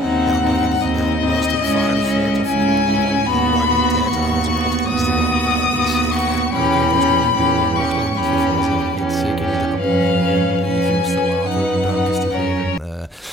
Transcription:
0.01 0.73 D#2 medium
0.01 0.41 C4 medium
0.01 0.41 D#4 medium
0.01 0.83 F#5 medium
0.42 0.81 C4 medium
0.42 0.81 D#4 soft
0.81 1.53 D#2 medium
0.81 1.21 C4 soft
0.81 1.19 D#4 soft
0.81 2.45 D#5 medium
1.20 1.61 C4 soft
1.20 1.60 D#4 soft
1.60 2.38 C#2 medium
1.60 2.03 C#4 medium
1.60 2.03 E4 soft
2.03 2.46 C#4 soft
2.03 2.46 E4 soft
2.45 3.19 C#2 medium
2.45 2.86 C#4 medium
2.45 2.87 E4 soft
2.45 3.28 G#5 medium
2.87 3.27 C#4 soft
2.87 3.27 E4 soft
3.27 3.99 D#2 medium
3.27 3.66 B3 medium
3.27 3.65 F#4 medium
3.27 4.09 B5 medium
3.66 4.07 B3 medium
3.66 4.06 F#4 soft
4.07 4.81 D#2 medium
4.07 4.49 B3 medium
4.07 4.46 F#4 soft
4.07 4.87 C#6 medium
4.47 4.90 B3 soft
4.47 4.88 F#4 soft
4.88 5.63 D#2 medium
4.88 5.31 B3 medium
4.88 5.30 F#4 soft
4.88 6.13 D#6 medium
5.31 5.72 B3 soft
5.31 5.72 F#4 soft
5.72 6.45 D#2 medium
5.72 6.13 B3 soft
5.72 6.11 F#4 soft
6.11 6.53 B3 soft
6.11 6.52 F#4 soft
6.11 6.53 C#6 medium
6.52 7.26 E2 medium
6.52 6.93 C#4 medium
6.52 6.93 G4 medium
6.52 7.77 B5 medium
6.94 7.34 C#4 soft
6.94 7.34 G4 soft
7.35 8.08 E2 medium
7.35 7.76 C#4 soft
7.35 7.74 G4 soft
7.74 8.16 C#4 soft
7.74 8.15 G4 soft
7.74 8.18 C#6 medium
8.16 8.89 E2 medium
8.16 8.57 C#4 medium
8.16 8.56 G4 soft
8.16 8.99 B5 medium
8.58 8.98 C#4 soft
8.58 8.98 G4 soft
8.99 9.71 E2 medium
8.99 9.39 C#4 soft
8.99 9.39 G4 soft
9.40 9.79 C#4 soft
9.40 9.78 G4 soft
9.78 10.54 F2 medium
9.78 10.21 C#4 medium
9.78 10.20 B4 soft
9.78 10.59 F5 medium
10.21 10.63 C#4 soft
10.21 10.62 B4 soft
10.63 11.38 F2 medium
10.63 11.05 C#4 soft
10.63 11.04 B4 soft
10.63 11.48 G#5 medium
11.05 11.46 C#4 soft
11.05 11.46 B4 soft
11.46 12.23 F#2 soft
11.46 11.88 D#4 soft
11.46 11.89 B4 soft
11.46 12.36 F#5 medium
11.89 12.31 D#4 soft
11.89 12.32 B4 soft
12.32 12.78 F#2 soft
12.32 12.76 C#4 soft
12.32 12.77 A#4 soft
12.32 12.78 C#5 medium

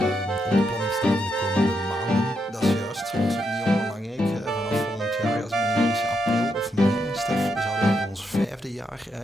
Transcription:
0.00 0.21 C4 medium
0.00 0.09 C4 medium
0.00 0.21 D4 medium
0.00 0.21 F#4 medium
0.00 0.09 F#4 medium
0.00 0.25 D5 medium
0.00 0.53 F#5 medium
0.00 0.24 F#5 medium
0.28 0.50 A4 medium
0.28 0.53 C5 medium
0.50 0.60 G2 medium
0.50 0.60 D3 medium
0.50 0.60 G3 medium
0.50 0.72 A#3 medium
0.50 0.60 A#3 medium
0.50 0.72 D4 medium
0.50 0.60 D4 medium
0.50 0.72 G4 medium
0.50 0.60 G4 medium
0.50 0.76 A#4 medium
0.50 2.07 A#5 medium
0.54 0.79 D5 medium
0.79 1.02 A4 medium
0.79 1.02 C5 medium
1.03 1.12 G2 medium
1.03 1.12 D3 medium
1.03 1.12 G3 medium
1.03 1.24 A#3 medium
1.03 1.12 A#3 medium
1.03 1.25 D4 medium
1.03 1.12 D4 medium
1.03 1.25 G4 medium
1.03 1.12 G4 medium
1.03 1.17 A#4 medium
1.03 1.17 D5 medium
1.31 1.54 A4 medium
1.31 1.57 C5 medium
1.55 1.64 G2 medium
1.55 1.64 D3 medium
1.55 1.65 G3 medium
1.55 1.77 A#3 medium
1.55 1.65 A#3 medium
1.55 1.77 D4 medium
1.55 1.65 D4 medium
1.55 1.77 G4 medium
1.55 1.65 G4 medium
1.55 2.32 G4 medium
1.55 2.32 A#4 medium
2.08 2.17 G2 medium
2.08 2.17 D3 medium
2.08 2.17 G3 medium
2.08 2.30 A#3 medium
2.08 2.18 A#3 medium
2.08 2.30 D4 medium
2.08 2.18 D4 medium
2.08 2.30 G4 medium
2.08 2.18 G4 medium
2.08 2.37 A5 medium
2.36 2.48 A4 medium
2.36 2.48 C5 medium
2.36 2.61 G5 medium
2.60 2.70 G2 medium
2.60 2.70 D3 medium
2.60 2.70 F3 medium
2.60 2.82 A#3 medium
2.60 2.70 A#3 medium
2.60 2.70 D4 medium
2.60 2.83 F4 medium
2.60 2.83 G4 medium
2.60 2.71 G4 medium
2.60 2.93 A#4 medium
2.60 2.91 D5 medium
2.96 3.40 F5 medium
2.96 3.01 G5 medium
3.03 3.38 D5 medium
3.13 3.30 G2 medium
3.13 3.30 D3 medium
3.13 3.31 F3 medium
3.13 3.36 A#3 soft
3.13 3.31 A#3 medium
3.13 3.31 D4 medium
3.13 3.36 F4 soft
3.13 3.36 G4 medium
3.13 3.31 G4 medium
3.38 3.90 E5 medium
3.38 3.88 G5 loud
3.66 3.75 A2 medium
3.66 3.75 E3 medium
3.66 3.75 G3 medium
3.66 3.88 A3 medium
3.66 3.88 C#4 medium
3.66 3.75 C#4 medium
3.66 3.75 E4 medium
3.66 3.88 G4 medium
4.18 4.35 A2 medium
4.18 4.35 E3 medium
4.18 4.35 G3 medium
4.18 4.40 A3 soft
4.18 4.40 C#4 soft
4.18 4.36 C#4 medium
4.18 4.36 E4 medium
4.18 4.41 G4 medium
4.46 4.94 A4 medium
4.46 4.94 D5 medium
4.71 4.80 A2 medium
4.71 4.80 D3 medium
4.71 4.93 A3 medium
4.71 4.80 A3 medium
4.71 4.93 D4 medium
4.71 4.80 D4 medium
4.71 4.93 F4 medium
4.71 4.80 F4 medium
4.99 5.23 C5 medium
4.99 5.25 D#5 medium
5.23 5.39 A2 medium
5.23 5.40 D3 medium
5.23 5.40 A3 medium
5.23 5.45 A3 soft
5.23 5.45 D4 soft
5.23 5.40 D4 medium
5.23 5.40 F4 medium
5.23 5.45 F4 medium
5.23 5.36 D5 medium
5.23 5.36 F5 medium
5.52 6.50 D5 medium
5.52 6.50 F5 loud
5.75 5.84 A#2 medium
5.75 5.84 F3 medium
5.75 5.97 A#3 medium
5.75 5.84 A#3 medium
5.75 5.97 D4 medium
5.75 5.84 D4 medium
5.75 5.97 F4 medium
5.75 5.84 F4 medium
6.26 6.43 A#2 medium
6.26 6.43 F3 medium
6.26 6.43 A#3 medium
6.26 6.48 A#3 medium
6.26 6.48 D4 soft
6.26 6.43 D4 medium
6.26 6.48 F4 medium
6.26 6.44 F4 medium
6.54 6.66 A4 medium
6.54 6.65 C5 medium
6.77 6.86 G2 medium
6.77 6.86 B2 medium
6.77 6.87 D3 medium
6.77 6.87 G3 medium
6.77 6.87 B3 medium
6.77 7.00 B3 medium
6.77 7.00 D4 medium
6.77 6.87 G4 medium
6.77 7.00 G4 medium
6.77 7.15 B4 medium
6.77 7.16 D5 medium
7.17 7.53 D5 medium
7.17 7.53 F5 loud
7.29 7.46 G2 medium
7.29 7.46 B2 medium
7.29 7.46 D3 medium
7.29 7.46 G3 medium
7.29 7.51 B3 soft
7.29 7.46 B3 medium
7.29 7.51 D4 soft
7.29 7.51 G4 medium
7.29 7.46 G4 medium
7.56 8.04 E5 medium
7.56 8.03 G5 loud
7.81 7.90 A2 medium
7.81 7.90 E3 medium
7.81 7.90 G3 loud
7.81 8.02 A3 medium
7.81 8.03 C#4 medium
7.81 7.90 C#4 medium
7.81 7.90 E4 loud
7.81 8.03 G4 medium
8.32 8.45 A2 medium
8.32 8.45 E3 medium
8.32 8.45 G3 medium
8.32 8.45 A3 medium
8.32 8.45 C#4 soft
8.32 8.45 C#4 medium
8.32 8.45 E4 medium
8.32 8.45 G4 medium

